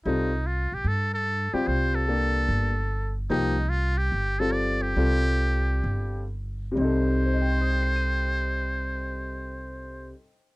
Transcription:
0.05 C2 G3 C4 D#4 F4 A4
0.47 F4
0.72 A#1 G4
0.85 G2 A4
1.14 A4
1.53 G3 C4 F4 G4, muted upright bass stroke
1.67 C2 C5
1.95 A4
2.07 A#3 D4 G4 A4
2.48 G1
3.30 C2 F3 A#3 D#4 G4
3.69 F4
3.98 G4
4.12 G1
4.39 G3 C4 F4 A4
4.52 D5
4.82 G4
4.96 C2 G3 C4 F4 A4
5.84 G1
6.72 C3 G3
6.77 C2 C4 C5
6.81 D#4 A4
7.26 C5
7.34 D#5
7.42 G5
7.51 C6
7.61 D#6
7.72 G6
7.83 C7
7.96 D#7

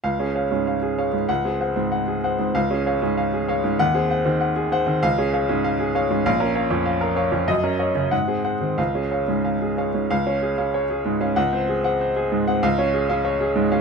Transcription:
0.04 C#2 F5
0.19 C#4 G#4
0.35 C#5 F5
0.51 G#2 C#4
0.67 F5
0.82 G#4
0.98 C#5 F5
1.13 G#2 C#4
1.29 C#2 F#5
1.45 C4 G#4
1.60 C5 F#5
1.76 G#2 C4
1.92 F#5
2.08 G#4
2.24 C5 F#5
2.39 G#2 C4
2.55 C#2 F5
2.71 C#4 G#4
2.86 C#5 F5
3.02 G#2 C#4
3.17 F5
3.33 G#4
3.48 C#5 F5
3.64 G#2 C#4
3.79 D#2 F#5
3.94 C4 G#4
4.10 C5 F#5
4.25 D#3 C4
4.41 F#5
4.56 G#4
4.72 C5 F#5
4.87 D#3 C4
5.03 C#2 F5
5.18 C#4 G#4
5.33 C#5 F5
5.49 G#2 C#4
5.64 F5
5.80 G#4
5.95 C#5 F5
6.10 G#2 C#4
6.26 A#1 F5
6.40 C#4 A#4
6.55 C#5 F5
6.70 F2 C#4
6.86 F5
7.01 A#4
7.16 C#5 F5
7.32 F2 C#4
7.48 F#2 D#5
7.63 C#4 A#4
7.79 C#5 D#5
7.95 C#3 C#4
8.11 G#2 F#5
8.28 C4 G#4
8.44 C5 F#5
8.61 D#3 C4
8.78 C#2 F5
8.95 C#4 G#4
9.12 C#5 F5
9.28 G#2 C#4
9.45 F5
9.62 G#4
9.78 C#5 F5
9.94 G#2 C#4
10.11 C#2 F5
10.27 C#4 C#5
10.42 G#4
10.58 C#4 F5
10.74 C#5
10.90 G#4
11.05 G#2
11.21 C#4 F5
11.36 C#2 F#5
11.53 C4 C5
11.69 G#4
11.84 C4 F#5
12.01 C5
12.16 G#4
12.32 G#2
12.48 C4 F#5
12.63 C#2 F5
12.78 C#4 C#5
12.94 G#4
13.09 C#4 F5
13.25 C#5
13.40 G#4
13.56 G#2
13.72 C#4 F5

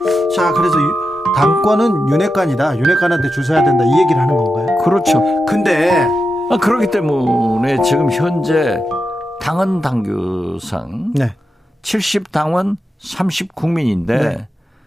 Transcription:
Already playing: F4 F5 D6
0.05 A4 D#5
0.39 C6
0.56 D6
0.73 D#6
1.25 C6
1.42 G4 G5 D6
2.12 A#4 D5
2.85 G6
3.56 F4 F5 G5
3.93 A5
4.30 A4 D5
4.68 F5
5.07 D#4 C5 D#5 G5
5.90 F4 F5 A#5
6.79 A#4 D5
7.27 G5
7.78 F4 C5 D#5 F5 A5
8.49 A#4
8.70 F5
8.91 D6

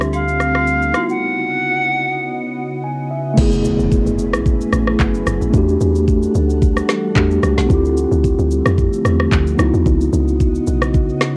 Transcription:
Already playing: D2 D3 G3 A3 C4 D4 F4 G4
0.01 cross-stick, shaker
0.13 F5, high agogo, shaker
0.28 shaker
0.40 cross-stick, shaker
0.55 cross-stick, high agogo
0.67 shaker
0.82 shaker
0.91 C#3 B3 D#4 F#4 D#5, cross-stick, high agogo, shaker
0.96 E4 F#4
1.09 F#5, shaker
2.84 G#5
3.11 E5
3.34 F#1 F#3 A3 B3 C#4 E4 G#4 B4, kick, crash, impact, shaker
3.39 E4 G#4
3.52 shaker
3.65 shaker
3.79 F#1, shaker
3.92 kick, shaker
4.06 F#1, shaker
4.19 shaker
4.33 B1, cross-stick, shaker
4.46 kick, shaker
4.61 shaker
4.73 A1, cross-stick, shaker
4.87 cross-stick
4.99 F#1, kick, clap, shaker
5.14 shaker
5.27 F#1, cross-stick, shaker
5.41 A1, shaker
5.50 E2 E3 G3 A3 D4 A4 F#5, kick, shaker
5.55 F#4 G4
5.68 shaker
5.81 E2, shaker
5.95 shaker
6.08 kick, shaker
6.23 shaker
6.35 D2, shaker
6.50 shaker
6.62 kick, shaker
6.77 cross-stick, shaker
6.89 cross-stick, snare, shaker
7.14 E2 A3 D4 F#4 G4, kick, clap, shaker
7.31 shaker
7.43 C#2, cross-stick, shaker
7.57 B1, snare, shaker
7.67 D2 D3 F3 A3 C4 E4, kick, shaker
7.71 F4 G4
7.85 shaker
7.97 shaker
8.11 D2, shaker
8.24 kick, shaker
8.39 D2, shaker
8.51 shaker
8.66 F2, cross-stick, shaker
8.78 kick, shaker
8.93 shaker
9.05 E2, cross-stick, shaker
9.20 cross-stick
9.32 D2, kick, clap, shaker
9.47 shaker
9.55 C#2 C#3 B3 D#4 F#4 D#5, cross-stick, shaker
9.60 E4 F#4
9.74 E2, shaker
9.86 C#2, kick, shaker
10.01 shaker
10.13 C#2, shaker
10.28 shaker
10.40 kick, shaker
10.55 shaker
10.67 B1, shaker
10.82 cross-stick, shaker
10.94 kick, shaker
11.09 shaker
11.21 cross-stick, snare, shaker

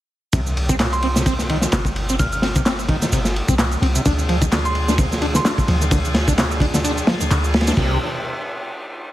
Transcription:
0.33 C2 C3, kick, ride, shaker
0.47 shaker
0.57 ride
0.69 C4, kick, shaker
0.79 A#2, snare, clap, ride, shaker
0.93 C6, ride, shaker
1.02 C4, ride
1.16 C3, snare, shaker
1.26 C4, kick, ride, shaker
1.39 snare, shaker
1.49 D#3, ride
1.61 D#3, snare, shaker
1.72 G1 C3, snare, clap, ride, shaker
1.85 kick, shaker
1.96 ride
2.09 C4, shaker
2.19 A#2 F6, kick, ride, shaker
2.32 F6, shaker
2.42 C4, snare, ride
2.56 C3, kick, shaker
2.66 C4, snare, clap, ride, shaker
2.79 ride, shaker
2.89 D#3, kick, ride
3.02 D#3, snare, shaker
3.12 G1 C3, ride, shaker
3.25 snare, shaker
3.36 ride
3.48 C2 C4, kick, shaker
3.58 A#2, snare, clap, ride, shaker
3.71 ride, shaker
3.82 C2 C4, ride
3.95 C3, shaker
4.05 D2 F3 G#3 D4 G#4, kick, ride, shaker
4.19 shaker
4.29 F3, ride
4.42 D#3, kick, shaker
4.52 D3, snare, clap, ride, shaker
4.65 C6, ride, shaker
4.75 ride
4.88 D4, snare, shaker
4.98 C3, kick, ride, shaker
5.12 snare, shaker
5.22 D4, ride
5.35 D3 C6, snare, shaker
5.45 D4 C6, snare, clap, ride, shaker
5.58 kick, shaker
5.68 D2 F3, ride
5.81 D#3, shaker
5.91 D3, kick, ride, shaker
6.05 shaker
6.14 snare, ride
6.28 D4, kick, shaker
6.38 C3, snare, clap, ride, shaker
6.51 ride, shaker
6.60 D4, kick, ride
6.74 D3, snare, shaker
6.84 D4, ride, shaker
6.98 shaker
7.07 F3, snare, ride
7.21 D2 D#3, shaker
7.31 D2 D3, clap, ride, shaker
7.44 shaker
7.54 snare, ride
7.61 snare, ride
7.67 D4, snare, ride, shaker
7.72 snare, ride
7.77 C2 C3 D#3 G3 C4 G4, kick, crash

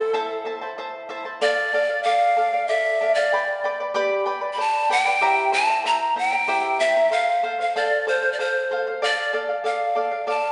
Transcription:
Already playing: A4 A5
0.00 E4 C5
0.13 E4 A4 C5 E5 A5
0.45 E4 C5 E5 A5
0.61 E4 C5 A5
0.78 E4 C5 E5 A5
1.09 E4 C5 E5 A5
1.25 E4 C5 A5
1.41 A4 D5 F5
1.73 A4 D5 F5
1.89 D5 F5
2.03 A4 D5 F5
2.37 A4 D5 F5
2.53 D5 F5
2.68 A4 D5 E5
3.01 A4 D5 F5
3.15 D5 F5
3.32 B4 D5 G5 B5
3.64 B4 D5 G5 B5
3.80 B4 D5 B5
3.94 G4 B4 D5 G5 B5
4.26 B4 D5 G5 B5
4.41 B4 D5 B5
4.53 B5
4.57 B4 D5 G5 A5 B5
4.90 B4 D5 F#5 G5 B5
5.03 D5 G5 B5
5.07 B4
5.21 E4 G4 C5 E5 A#5
5.52 E4 C5 E5 A5 A#5
5.69 E4 E5 A#5
5.84 E4 C5 E5 A#5
6.16 E4 C5 E5 G5 A#5
6.32 E4 E5 A#5
6.48 E4 G4 C5 E5 A#5
6.80 E4 C5 E5 A#5
6.96 E4 E5 A#5
7.10 A4 C5 F5
7.43 A4 C5 F5
7.59 C5 F5
7.76 A4 C5 D5 F5
8.07 A4 C5 F5
8.22 C5 F5
8.33 D5
8.39 A4 C5 F5
8.71 A4 C5 F5
8.87 C5 F5
9.02 A4 D5 F5
9.33 A4 D5 F5
9.49 D5 F5
9.64 A4 D5 F5
9.95 A4 D5 F5
10.12 D5 F5
10.27 A4 D5 F5 A5

